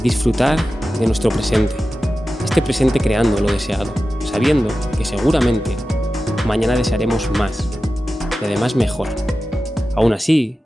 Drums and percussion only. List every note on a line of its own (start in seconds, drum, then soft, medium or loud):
0.09 kick loud
0.09 closed hi-hat medium
0.09 muted conga soft
0.09 djembe tone medium
0.09 high conga medium
0.09 shaker medium
0.23 shaker soft
0.34 open hi-hat medium
0.34 muted conga medium
0.34 djembe tone medium
0.46 closed hi-hat soft
0.46 djembe slap medium
0.46 high conga loud
0.46 shaker medium
0.58 kick loud
0.58 cross-stick loud
0.58 clap loud
0.58 closed hi-hat medium
0.58 muted conga soft
0.58 shaker medium
0.69 djembe slap medium
0.69 djembe tone medium
0.69 shaker soft
0.82 open hi-hat medium
0.82 djembe slap medium
0.82 low conga loud
0.94 closed hi-hat soft
0.94 muted conga medium
0.94 djembe tone medium
0.94 shaker medium
1.06 kick loud
1.06 closed hi-hat medium
1.06 shaker medium
1.19 muted conga soft
1.19 djembe tone medium
1.19 shaker soft
1.30 open hi-hat medium
1.30 djembe slap loud
1.43 closed hi-hat soft
1.43 muted conga soft
1.43 high conga medium
1.43 djembe tone medium
1.43 shaker medium
1.55 kick loud
1.55 cross-stick loud
1.55 clap loud
1.55 closed hi-hat medium
1.55 shaker medium
1.67 closed hi-hat soft
1.67 shaker soft
1.79 kick medium
1.79 open hi-hat medium
1.79 muted conga soft
1.79 high conga medium
1.79 djembe tone medium
1.91 closed hi-hat soft
1.91 low conga medium
1.91 shaker medium
2.03 kick loud
2.03 closed hi-hat medium
2.03 muted conga soft
2.03 high conga loud
2.03 djembe tone medium
2.03 shaker medium
2.16 shaker soft
2.27 open hi-hat medium
2.27 djembe slap medium
2.27 muted conga medium
2.40 closed hi-hat soft
2.40 high conga loud
2.40 djembe tone medium
2.40 low conga medium
2.40 shaker medium
2.51 kick loud
2.51 cross-stick loud
2.51 clap loud
2.51 closed hi-hat medium
2.51 shaker medium
2.64 djembe tone medium
2.64 shaker soft
2.76 open hi-hat medium
2.87 closed hi-hat soft
2.87 muted conga medium
2.87 djembe slap medium
2.87 high conga medium
2.87 low conga loud
2.87 shaker medium
3.00 kick loud
3.00 closed hi-hat medium
3.00 djembe tone medium
3.00 shaker medium
3.12 muted conga medium
3.12 shaker soft
3.24 open hi-hat medium
3.24 djembe slap loud
3.24 djembe tone medium
3.36 clap soft
3.36 closed hi-hat soft
3.36 muted conga soft
3.36 high conga medium
3.36 low conga medium
3.36 shaker medium
3.48 kick loud
3.48 cross-stick loud
3.48 clap loud
3.48 closed hi-hat medium
3.48 shaker medium
3.61 closed hi-hat soft
3.61 djembe tone medium
3.61 shaker soft
3.72 kick medium
3.72 open hi-hat medium
3.72 muted conga medium
3.72 high conga medium
3.84 closed hi-hat soft
3.84 djembe tone medium
3.84 low conga medium
3.84 shaker medium
3.96 kick loud
3.96 closed hi-hat medium
3.96 muted conga soft
3.96 high conga medium
3.96 shaker medium
4.10 shaker soft
4.20 open hi-hat medium
4.20 muted conga medium
4.20 djembe tone medium
4.33 closed hi-hat medium
4.33 djembe slap medium
4.33 high conga loud
4.33 shaker medium
4.45 kick loud
4.45 cross-stick loud
4.45 clap loud
4.45 closed hi-hat medium
4.45 djembe tone medium
4.45 shaker medium
4.57 djembe slap medium
4.57 shaker soft
4.69 open hi-hat medium
4.69 djembe slap medium
4.69 low conga medium
4.81 closed hi-hat soft
4.81 muted conga soft
4.81 djembe tone medium
4.81 shaker medium
4.93 kick loud
4.93 closed hi-hat medium
4.93 shaker medium
5.05 muted conga soft
5.05 djembe tone medium
5.05 shaker soft
5.17 open hi-hat medium
5.17 djembe slap loud
5.29 closed hi-hat soft
5.29 muted conga soft
5.29 high conga medium
5.29 shaker medium
5.41 kick loud
5.41 cross-stick loud
5.41 clap loud
5.41 closed hi-hat medium
5.41 djembe tone medium
5.41 shaker medium
5.54 closed hi-hat soft
5.54 shaker soft
5.66 kick medium
5.66 open hi-hat medium
5.66 muted conga soft
5.66 high conga medium
5.66 djembe tone medium
5.78 closed hi-hat soft
5.78 low conga medium
5.78 shaker medium
5.89 kick loud
5.89 closed hi-hat medium
5.89 muted conga soft
5.89 high conga medium
5.89 shaker medium
6.02 djembe tone medium
6.02 shaker soft
6.13 open hi-hat loud
6.13 muted conga soft
6.13 djembe slap medium
6.27 closed hi-hat soft
6.27 djembe tone medium
6.27 high conga loud
6.27 low conga medium
6.27 shaker medium
6.38 kick loud
6.38 cross-stick loud
6.38 clap loud
6.38 closed hi-hat medium
6.38 muted conga soft
6.38 shaker medium
6.52 shaker soft
6.63 open hi-hat medium
6.63 djembe tone medium
6.75 closed hi-hat soft
6.75 muted conga medium
6.75 djembe slap medium
6.75 high conga medium
6.75 low conga loud
6.75 shaker medium
6.87 kick loud
6.87 closed hi-hat medium
6.87 djembe tone medium
6.87 shaker medium
6.99 muted conga medium
6.99 shaker soft
7.10 open hi-hat loud
7.10 djembe slap loud
7.23 clap soft
7.23 closed hi-hat soft
7.23 muted conga soft
7.23 high conga medium
7.23 djembe tone medium
7.23 low conga medium
7.23 shaker medium
7.35 kick loud
7.35 cross-stick loud
7.35 clap loud
7.35 closed hi-hat medium
7.35 shaker medium
7.47 closed hi-hat soft
7.47 djembe tone medium
7.47 shaker soft
7.59 kick medium
7.59 open hi-hat loud
7.59 muted conga medium
7.59 high conga medium
7.72 closed hi-hat soft
7.72 low conga medium
7.72 shaker medium
7.84 kick loud
7.84 closed hi-hat medium
7.84 muted conga soft
7.84 high conga medium
7.84 djembe tone medium
7.84 shaker medium
7.96 closed hi-hat soft
7.96 shaker soft
8.07 open hi-hat loud
8.07 muted conga medium
8.07 djembe tone medium
8.20 closed hi-hat soft
8.20 djembe slap medium
8.20 high conga loud
8.20 shaker medium
8.32 cross-stick loud
8.32 clap loud
8.32 closed hi-hat medium
8.32 shaker medium
8.44 closed hi-hat soft
8.44 djembe slap medium
8.44 djembe tone medium
8.44 shaker soft
8.55 open hi-hat loud
8.55 djembe slap medium
8.55 low conga loud
8.68 closed hi-hat soft
8.68 muted conga medium
8.68 djembe tone medium
8.68 shaker medium
8.80 kick loud
8.80 closed hi-hat medium
8.80 shaker medium
8.94 shaker soft
9.05 djembe slap loud
9.16 closed hi-hat soft
9.16 djembe tone medium
9.16 shaker medium
9.29 kick loud
9.29 cross-stick loud
9.29 closed hi-hat medium
9.29 shaker medium
9.41 closed hi-hat soft
9.41 shaker soft
9.53 kick medium
9.53 djembe tone medium
9.65 closed hi-hat soft
9.65 shaker medium
9.77 kick loud
9.77 closed hi-hat medium
9.77 djembe tone medium
9.77 shaker medium
9.90 shaker soft
10.01 djembe slap medium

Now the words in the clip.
disfrutar de nuestro presente, este presente creando lo deseado, sabiendo que seguramente mañana desearemos más además mejor. Aún así,